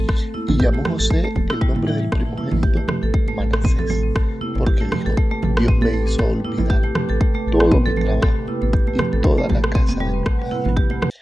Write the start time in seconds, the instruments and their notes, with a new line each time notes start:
0.09 analog synth bass A1, marimba A3, kick, cross-stick, muted conga
0.34 marimba E4, high conga
0.48 analog synth bass A1, muted conga, high conga, low conga
0.60 marimba G4, kick
0.74 marimba A3, muted conga
0.85 marimba A3, cross-stick, low conga
0.99 analog synth bass A1, marimba A4, muted conga
1.10 marimba A3, kick
1.24 marimba A3, muted conga
1.35 analog synth bass E1, marimba A3, kick, high conga, low conga
1.50 marimba E4, cross-stick
1.61 marimba G3, kick, muted conga
1.75 analog synth bass A2, marimba E4, high conga
1.87 marimba E3, muted conga
2.12 analog synth bass A1, analog synth pad C3 G4 B4, marimba A3, kick, cross-stick, muted conga
2.38 marimba E4, high conga
2.51 analog synth bass A1, muted conga, high conga, low conga
2.63 marimba G4, kick
2.77 marimba A3, muted conga
2.88 marimba A3, cross-stick, mid tom, low conga
3.02 analog synth bass A1, marimba A4, muted conga
3.14 marimba A3, kick
3.28 marimba A3, muted conga
3.39 analog synth bass A1
3.53 cross-stick
3.64 marimba C4, kick, mid tom, muted conga, high conga
3.78 analog synth bass A1, marimba A4, low conga
3.90 marimba A3, muted conga, low conga
4.15 analog synth bass A1, marimba A3, kick, cross-stick, muted conga
4.41 marimba E4, high conga
4.55 analog synth bass A1, muted conga, high conga
4.66 marimba G4, kick
4.80 marimba A3, muted conga
4.92 marimba A3, cross-stick, mid tom, low conga
5.06 analog synth bass A1, marimba A4, muted conga
5.17 marimba A3, kick
5.31 marimba A3, muted conga
5.42 analog synth bass A1, mid tom, low conga
5.57 cross-stick
5.68 marimba C4, kick, muted conga
5.81 analog synth bass A1, marimba A4, high conga
5.93 marimba A3, muted conga
6.18 analog synth bass A1, marimba A3, kick, cross-stick, muted conga
6.45 marimba E4, high conga
6.58 analog synth bass A1, muted conga, high conga, low conga
6.70 marimba G4, kick
6.83 marimba A3, muted conga
6.95 marimba A3, cross-stick, mid tom, low conga
7.09 analog synth bass A1, marimba A4, muted conga
7.21 marimba A3, kick
7.34 marimba A3, muted conga
7.46 analog synth bass A1
7.60 cross-stick
7.71 marimba C4, kick, mid tom, muted conga, high conga
7.86 analog synth bass A1, marimba A4, low conga
7.96 marimba A3, muted conga, low conga
8.22 analog synth bass A1, marimba A3, kick, cross-stick, muted conga
8.47 marimba E4, high conga
8.62 analog synth bass A1, muted conga, high conga
8.73 marimba G4, kick
8.87 marimba A3, muted conga
8.98 marimba A3, cross-stick, mid tom, low conga
9.12 analog synth bass A1, marimba A4, muted conga
9.24 marimba A3, kick
9.37 marimba A3, muted conga
9.49 analog synth bass A1, marimba G4, kick, mid tom, high conga, low conga
9.64 cross-stick
9.75 marimba C4, kick, muted conga
9.89 analog synth bass E1, marimba C4, high conga
10.00 marimba G3, muted conga
10.26 analog synth bass A1, marimba A3, analog synth pad F#5, kick, cross-stick, muted conga
10.51 marimba E4, high conga
10.65 analog synth bass A1, muted conga, high conga, low conga
10.77 marimba G4, kick
10.90 marimba A3, muted conga
11.02 marimba A3, cross-stick, mid tom, low conga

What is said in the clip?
Y llamó José el nombre del primogénito Manasés, porque dijo, Dios me hizo olvidar todo mi trabajo y toda la casa de mi padre